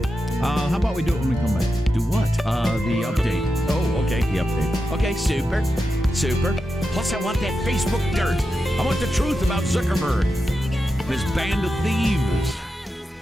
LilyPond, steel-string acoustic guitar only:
\new Staff \with { instrumentName = "Steel-string acoustic guitar" } { \time 4/4 \key c \major \tempo 4 = 115 <bes, f bes d' f'>8 bes8 f8 f'8 bes,8 d'8 f8 a,8 | <a, e'>4 e8 e'8 a,8 c'8 e8 b8 | <a, e'>8 b8 e8 e'8 a,8 c'8 e8 f8 | <f g'>8 a8 a8 g'8 f8 c'8 a8 a8 |
<f g'>8 a8 a8 g'8 f8 c'8 a8 a8 | c8 c'8 e8 e'8 c8 c'8 e8 e'8 | }